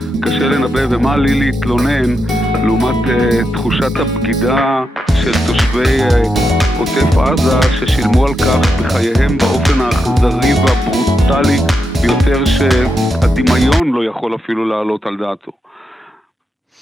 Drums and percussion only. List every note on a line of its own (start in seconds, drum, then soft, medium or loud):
0.01 tambourine soft
0.14 tambourine soft
0.14 high conga medium
0.26 tambourine medium
0.39 tambourine soft
0.51 cross-stick medium
0.51 tambourine medium
0.51 high conga medium
0.66 tambourine soft
0.76 tambourine medium
0.90 tambourine soft
0.90 high conga medium
1.03 tambourine soft
1.17 low conga medium
1.27 tambourine medium
1.27 high conga medium
1.42 tambourine soft
1.53 tambourine soft
1.66 tambourine soft
1.66 high conga medium
1.78 cross-stick medium
1.78 tambourine medium
1.93 tambourine soft
2.04 tambourine soft
2.17 tambourine soft
2.17 high conga medium
2.29 tambourine medium
2.44 tambourine soft
2.54 cross-stick medium
2.54 tambourine soft
2.54 high conga medium
2.69 tambourine soft
2.80 tambourine medium
2.94 tambourine soft
2.94 high conga medium
3.06 tambourine soft
3.19 tambourine soft
3.19 low conga medium
3.31 tambourine medium
3.31 high conga medium
3.45 tambourine soft
3.57 tambourine medium
3.70 tambourine soft
3.70 high conga medium
3.70 low conga medium
3.82 tambourine medium
3.95 cross-stick medium
3.95 tambourine soft
4.07 tambourine soft
4.21 tambourine soft
4.21 high conga medium
4.33 tambourine loud
4.47 tambourine soft
4.58 clap loud
4.97 clap medium
5.09 kick loud
5.09 closed hi-hat medium
5.09 crash loud
5.09 tambourine medium
5.23 closed hi-hat soft
5.23 low conga medium
5.34 clap medium
5.34 open hi-hat loud
5.34 tambourine medium
5.34 high conga medium
5.48 closed hi-hat medium
5.48 tambourine soft
5.59 kick loud
5.59 clap loud
5.59 closed hi-hat medium
5.59 tambourine medium
5.73 closed hi-hat soft
5.73 tambourine soft
5.85 kick medium
5.85 cross-stick medium
5.85 open hi-hat medium
5.85 tambourine medium
5.99 closed hi-hat medium
5.99 tambourine soft
6.10 kick loud
6.10 closed hi-hat medium
6.10 tambourine medium
6.24 closed hi-hat soft
6.24 tambourine soft
6.36 open hi-hat loud
6.36 tambourine loud
6.49 closed hi-hat medium
6.49 tambourine soft
6.61 kick loud
6.61 cross-stick medium
6.61 clap loud
6.61 closed hi-hat medium
6.61 tambourine soft
6.75 closed hi-hat soft
6.75 tambourine soft
6.86 open hi-hat loud
6.86 tambourine loud
7.00 closed hi-hat medium
7.00 tambourine soft
7.00 high conga medium
7.12 kick loud
7.12 closed hi-hat medium
7.12 tambourine medium
7.26 closed hi-hat soft
7.26 low conga medium
7.37 open hi-hat loud
7.37 tambourine medium
7.51 closed hi-hat medium
7.51 tambourine soft
7.63 kick loud
7.63 clap loud
7.63 closed hi-hat medium
7.63 tambourine medium
7.76 closed hi-hat soft
7.76 tambourine soft
7.88 kick medium
7.88 open hi-hat medium
7.88 tambourine loud
8.02 closed hi-hat medium
8.02 tambourine soft
8.13 kick loud
8.13 closed hi-hat medium
8.13 tambourine soft
8.27 closed hi-hat soft
8.27 tambourine soft
8.38 open hi-hat loud
8.38 tambourine medium
8.53 closed hi-hat medium
8.53 tambourine soft
8.64 kick loud
8.64 cross-stick medium
8.64 clap loud
8.64 closed hi-hat medium
8.64 tambourine soft
8.78 closed hi-hat soft
8.78 tambourine soft
8.78 high conga medium
8.89 open hi-hat loud
8.89 tambourine loud
9.03 closed hi-hat medium
9.03 tambourine soft
9.15 kick loud
9.15 closed hi-hat soft
9.15 tambourine soft
9.29 closed hi-hat soft
9.29 low conga medium
9.40 clap medium
9.40 open hi-hat loud
9.40 tambourine medium
9.40 high conga medium
9.54 closed hi-hat medium
9.54 tambourine soft
9.66 kick loud
9.66 clap loud
9.66 closed hi-hat medium
9.66 tambourine soft
9.80 closed hi-hat soft
9.80 tambourine soft
9.91 kick medium
9.91 cross-stick medium
9.91 open hi-hat medium
9.91 tambourine medium
10.05 closed hi-hat medium
10.05 tambourine soft
10.16 kick loud
10.16 closed hi-hat soft
10.16 tambourine medium
10.31 closed hi-hat soft
10.31 tambourine soft
10.42 open hi-hat loud
10.42 tambourine loud
10.56 closed hi-hat medium
10.56 tambourine soft
10.68 kick loud
10.68 cross-stick medium
10.68 clap loud
10.68 closed hi-hat medium
10.68 tambourine soft
10.81 closed hi-hat soft
10.81 tambourine soft
10.93 open hi-hat loud
10.93 tambourine medium
11.07 closed hi-hat medium
11.07 tambourine soft
11.07 high conga medium
11.19 kick loud
11.19 closed hi-hat medium
11.19 tambourine soft
11.32 closed hi-hat soft
11.32 low conga medium
11.44 open hi-hat loud
11.44 tambourine medium
11.44 high conga medium
11.58 closed hi-hat medium
11.58 tambourine soft
11.69 kick loud
11.69 clap loud
11.69 closed hi-hat medium
11.69 tambourine soft
11.83 closed hi-hat soft
11.83 tambourine soft
11.95 kick medium
11.95 open hi-hat medium
11.95 tambourine medium
12.09 cross-stick medium
12.09 closed hi-hat medium
12.09 tambourine soft
12.20 kick loud
12.20 closed hi-hat soft
12.20 tambourine soft
12.34 closed hi-hat soft
12.34 tambourine soft
12.46 kick medium
12.46 open hi-hat loud
12.46 tambourine loud
12.46 high conga medium
12.60 closed hi-hat soft
12.60 tambourine soft
12.71 kick loud
12.71 cross-stick medium
12.71 clap loud
12.71 closed hi-hat medium
12.71 tambourine soft
12.85 closed hi-hat soft
12.85 tambourine soft
12.85 high conga medium
12.97 open hi-hat loud
12.97 tambourine medium
13.11 closed hi-hat soft
13.11 tambourine soft
13.22 kick loud
13.22 closed hi-hat medium
13.22 tambourine soft
13.36 closed hi-hat soft
13.36 low conga medium
13.48 clap medium
13.48 open hi-hat loud
13.48 tambourine medium
13.48 high conga medium
13.61 closed hi-hat medium
13.61 tambourine soft
13.73 kick loud
13.73 clap loud
13.73 closed hi-hat medium
13.73 tambourine soft